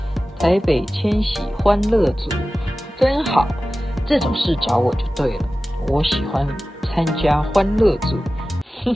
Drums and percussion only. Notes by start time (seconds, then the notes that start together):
0.17 kick
0.40 closed hi-hat
0.64 kick
0.88 closed hi-hat
1.12 kick
1.36 closed hi-hat
1.59 kick
1.83 closed hi-hat
2.07 kick
2.31 closed hi-hat
2.55 kick
2.78 closed hi-hat
3.02 kick
3.26 closed hi-hat
3.50 kick
3.74 closed hi-hat
3.97 kick
4.21 closed hi-hat
4.45 kick
4.69 closed hi-hat
4.93 kick
5.17 closed hi-hat
5.40 kick
5.64 closed hi-hat
5.88 kick
6.12 closed hi-hat
6.36 kick
6.59 closed hi-hat
6.83 kick
7.07 closed hi-hat
7.31 kick
7.55 closed hi-hat
7.78 kick
8.02 closed hi-hat
8.26 kick
8.50 closed hi-hat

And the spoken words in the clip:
“台北千禧欢乐组”，真好。这种事找我就对了，我喜欢参加欢乐组，